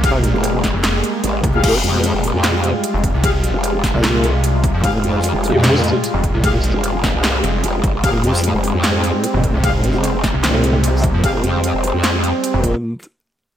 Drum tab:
CC |--------|x-------|--------|--------|
RD |x-x-x-x-|x-x-x-x-|x-x-x-x-|x-x-x-x-|
HH |xxxoxxxx|xxxoxxxx|xxxoxxxx|xxxoxxxx|
CP |----x---|----x---|----x---|----x---|
SD |---oo---|----o---|---oo---|----o---|
BD |o--o---o|o------o|o--o---o|o------o|

CC |--------|--------|--------|--------|
RD |x-x-x-x-|x-x-x-x-|x-x-x-x-|x-x-x-x-|
HH |xxxoxxxx|xxxoxxxx|xxxoxxxx|xxxoxxxx|
CP |----x---|----x---|----x---|----x---|
SD |---oo---|----o---|---oo---|----o---|
BD |o--o---o|o------o|o--o---o|o------o|